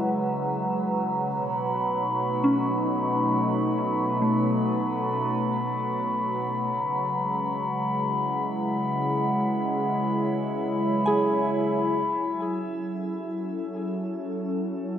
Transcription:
Already playing: C#3 F#3 G#3 E4 B4
1.28 B2 B5
1.75 A3
1.80 D#4
2.44 C#4
4.22 A3
6.68 C#3
7.04 G#3
7.94 E4
11.06 G#4 G#5
12.06 F#3
12.31 C#4
12.64 A4

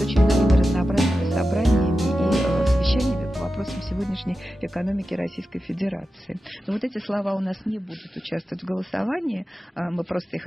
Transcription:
Already playing: C#2
0.16 A3 C#4 E4 G#4, kick
0.29 B1 A3 C#4 D#4 F#4, closed hi-hat
0.37 G#4
0.50 kick
0.64 closed hi-hat
0.97 F2 A5, snare, closed hi-hat
1.18 D#4 B4
1.31 F4 C#5 F5, open hi-hat
1.52 D#4 B4
1.65 E2 G#3 B3 D#4 F#4, kick, closed hi-hat
1.98 C#4, closed hi-hat
2.18 G3 B3 D#4 F#4
2.25 G#3
2.32 B1, snare, closed hi-hat
2.66 kick, closed hi-hat
2.86 G#3 B3 D#4 F#4, kick
2.99 G#1 C#4, closed hi-hat
3.33 F#1 D#4, closed hi-hat
3.67 G#1, snare, closed hi-hat
3.87 kick
4.00 B3, closed hi-hat
4.34 G1 A#3 C4 D4 F4 A4, closed hi-hat
4.68 D4, closed hi-hat
4.88 A3 C4 F4 A4, kick
4.94 A#3
5.01 F1 F4, snare, closed hi-hat
5.36 closed hi-hat
5.55 A#3 C4 F4 G4, kick
5.69 C2 A#3 D4 E4 F#4 G4, closed hi-hat
5.76 G4
5.89 kick
6.03 closed hi-hat
6.37 C#2, snare, closed hi-hat
6.70 closed hi-hat

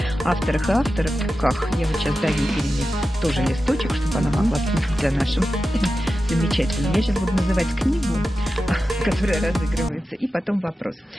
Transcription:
Already playing: G#2 D#3
0.10 G#1, closed hi-hat
0.20 G#1 A#3, kick, cross-stick, closed hi-hat, open hi-hat
0.32 G#1 G#3, cross-stick, closed hi-hat
0.42 D#4, kick, snare, closed hi-hat
0.53 G#1 D#4, closed hi-hat
0.59 closed hi-hat
0.64 G#1 A#3, snare, closed hi-hat, open hi-hat
0.75 G#1, closed hi-hat
0.85 G#3, kick, closed hi-hat
0.97 G#1, snare, closed hi-hat
1.07 G#1 A#3, closed hi-hat, open hi-hat
1.19 G#1 G#3, closed hi-hat
1.29 kick, cross-stick, snare, closed hi-hat
1.40 G#1 G#3, closed hi-hat
1.51 G#1, kick, closed hi-hat, open hi-hat
1.62 G#1 F#3, cross-stick, closed hi-hat
1.72 B3, kick, snare, closed hi-hat, reverse cymbal
1.84 G#1, snare, closed hi-hat
1.94 G#1 G#3, cross-stick, snare, closed hi-hat, open hi-hat
2.06 G#1 G#3, cross-stick, snare, closed hi-hat
2.16 G#3, snare, closed hi-hat
2.27 G#1 G#3, snare, closed hi-hat
2.32 closed hi-hat
2.38 G#1 G#3, closed hi-hat, open hi-hat
2.49 G#1 B3, snare, closed hi-hat
2.59 G#3, kick, closed hi-hat, ride, crash
2.71 G#1, closed hi-hat
2.81 G#1 A#3, closed hi-hat, open hi-hat
2.93 G#1 G#3, closed hi-hat
3.03 kick, snare, closed hi-hat, ride
3.14 G#1 G#3, open hi-hat
3.25 G#1, closed hi-hat, open hi-hat
3.36 G#1 F#3, closed hi-hat
3.46 B3, kick, closed hi-hat, ride
3.58 G#1, closed hi-hat
3.68 G#1 A#3, kick, cross-stick, closed hi-hat, open hi-hat
3.79 G#1 G#3, cross-stick, closed hi-hat
3.90 D#4, kick, snare, closed hi-hat, ride
4.01 G#1 D#4, closed hi-hat
4.06 closed hi-hat
4.12 G#1 A#3, snare, closed hi-hat, open hi-hat
4.23 G#1, closed hi-hat
4.33 G#3, kick, closed hi-hat, ride
4.45 G#1, snare, closed hi-hat
4.55 G#1 A#3, closed hi-hat, open hi-hat
4.66 G#1 G#3, closed hi-hat
4.77 kick, snare, closed hi-hat, ride
4.88 G#1 G#3, closed hi-hat
4.99 G#1, kick, closed hi-hat, open hi-hat
5.10 G#1 F#3, closed hi-hat
5.20 B3, kick, closed hi-hat, ride
5.32 G#1, closed hi-hat
5.42 G#1 A#3, cross-stick, closed hi-hat, open hi-hat
5.53 G#1 G#3, cross-stick, closed hi-hat
5.64 D#4, kick, snare, closed hi-hat, ride
5.75 G#1 D#4, closed hi-hat
5.80 closed hi-hat
5.85 G#1 A#3, closed hi-hat, open hi-hat
5.97 G#1, snare, closed hi-hat
6.07 G#3, kick, closed hi-hat, ride
6.19 G#1, closed hi-hat
6.29 G#1 A#3, closed hi-hat, open hi-hat
6.40 G#1 G#3, closed hi-hat
6.51 kick, snare, closed hi-hat, ride
6.62 G#1 G#3, open hi-hat
6.72 G#1, closed hi-hat, open hi-hat
6.84 G#1 F#3, closed hi-hat
6.94 B3, kick, closed hi-hat, ride
7.06 G#1, closed hi-hat
7.16 G#1 A#3, kick, cross-stick, closed hi-hat, open hi-hat
7.27 G#1 G#3, cross-stick, closed hi-hat
7.38 D#4, kick, snare, closed hi-hat, ride
7.49 G#1 D#4, closed hi-hat
7.54 closed hi-hat
7.59 G#1 A#3, snare, closed hi-hat, open hi-hat
7.71 G#1, closed hi-hat
7.81 G#3, kick, closed hi-hat, ride
7.93 G#1, snare, closed hi-hat
8.03 G#1 A#3, closed hi-hat, open hi-hat
8.14 G#1 G#3, closed hi-hat
8.24 kick, cross-stick, snare, closed hi-hat, ride
8.36 G#1 G#3, closed hi-hat
8.46 G#1, kick, closed hi-hat, open hi-hat
8.58 G#1 F#3, cross-stick, closed hi-hat
8.68 B3, kick, closed hi-hat, ride
8.80 G#1, closed hi-hat
8.90 G#1 A#3, cross-stick, closed hi-hat, open hi-hat
9.01 G#1 A#3, cross-stick, closed hi-hat
9.12 F#3, kick, snare, closed hi-hat, ride
9.23 G#1 G#3, closed hi-hat
9.28 closed hi-hat
9.33 G#1 G#3, closed hi-hat, open hi-hat
9.45 G#1, snare, closed hi-hat
9.55 G#3, kick, closed hi-hat, ride
9.66 G#1, closed hi-hat
9.77 G#1 A#3, closed hi-hat, open hi-hat

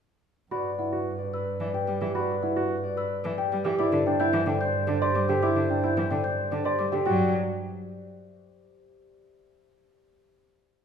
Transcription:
0.51 G2 F#4 B4 D5 B5
0.79 E4 F#5
0.92 F#4
1.19 D5
1.34 B4 E6
1.60 E3 D5
1.74 G4 G5
1.88 G3
2.01 E3 G4 E5
2.15 F#4 D5 B5
2.43 E4 F#5
2.56 F#4
2.84 D5
2.97 B4 E6
3.24 E3 D5
3.38 G4 G5
3.52 G3
3.65 E3 G4 E5
3.78 G2 E4 C5 D5 D6
3.92 D3
4.06 D4 C5 G5
4.20 E4 G5 G6
4.33 E3
4.46 D3 D5 G5
4.61 C5 G6
4.87 D3 D4 D5
5.02 G4 D5 C6
5.15 G3 D6
5.29 D3 G4 E5 G5
5.43 E4 D5 D6
5.56 D3
5.69 D4 C5 G5
5.83 E4 G5 G6
5.97 E3
6.11 D3 D5 G5
6.23 C5 G6
6.51 D3 D4 D5
6.64 G4 D5 C6
6.79 G3 D6
6.92 D3 G4 E5 G5
7.06 G2 F#3 F#4 D5 G5

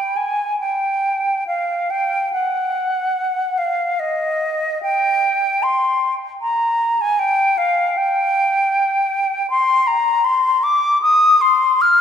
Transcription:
Already playing: G5
0.16 G#5
0.59 G5
1.47 F5
1.90 G5
2.32 F#5
3.57 F5
3.99 D#5
4.82 G5
5.62 C6
6.41 A#5
7.01 G#5
7.19 G5
7.57 F5
7.97 G5
9.50 C6
9.87 A#5
10.24 C6
10.63 D6
11.02 D#6
11.41 C6
11.81 F6

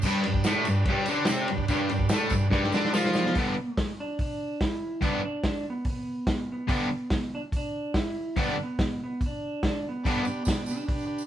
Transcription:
0.02 G2 D4 G4 B4, kick, crash, tambourine
0.06 G3
0.24 G2, ride
0.29 D4 G4 B4
0.34 kick
0.44 A2 A3, snare, ride, tambourine
0.51 D4 G4 B4
0.65 G2, ride, tambourine
0.69 D4 G4 B4
0.85 G2, kick, ride
0.90 G3 D4 G4 B4
1.06 D3, ride, tambourine
1.10 D4 G4 B4
1.25 snare, ride, tambourine
1.29 C3 C4 D4 G4 A4
1.47 G2 D4 G4 B4, ride
1.58 kick
1.68 G2 G3 D4 G4, kick, ride, tambourine
1.72 B4
1.89 G2 D4 G4 B4, ride, tambourine
1.99 kick
2.09 A2 D4 G4 A4, snare, ride, tambourine
2.13 A3
2.28 G2 D4 G4 B4, kick, ride, tambourine
2.51 G2 G3 D4 G4 B4, kick, snare, tambourine
2.64 snare
2.71 D3 D4 G4 B4, snare, tambourine
2.85 snare
2.91 F3 D4 F4 G4 B4, snare, tambourine
3.05 snare
3.13 B3 D4 G4 B4, snare, tambourine
3.26 snare
3.35 G2 D3 G3 B3, kick, open hi-hat
3.39 D4
3.73 A3
3.77 kick, snare, open hi-hat
4.00 D4
4.19 D4, kick, open hi-hat
4.61 E4, kick, snare, open hi-hat
5.01 G2 D3 G3 B3 D4, kick, open hi-hat
5.25 D4
5.44 D4, kick, snare, open hi-hat
5.70 B3
5.85 kick, open hi-hat
5.90 B3
6.27 kick, snare, open hi-hat
6.52 B3
6.67 G2 D3 G3 B3 D4, kick, open hi-hat
7.10 kick, snare, open hi-hat
7.35 D4
7.52 kick, open hi-hat
7.57 D4
7.94 E4, kick, snare, open hi-hat
8.36 G2 D3 G3 B3 D4, kick, open hi-hat
8.41 D4
8.63 B3
8.79 kick, snare, open hi-hat
9.04 B3
9.21 kick, open hi-hat
9.26 D4
9.63 kick, snare, open hi-hat
9.68 D4
9.89 B3
10.04 G2 D3 D4 G4 B4, kick, open hi-hat, tambourine
10.08 G3 B3 D4
10.25 D4 G4 B4, tambourine
10.45 D4 G4 B4, kick, snare, open hi-hat, tambourine
10.57 tambourine
10.65 D4 G4 B4, tambourine
10.71 D4
10.77 tambourine
10.86 D4 G4 B4, kick, open hi-hat
10.99 tambourine
11.06 D4 G4 B4
11.18 tambourine

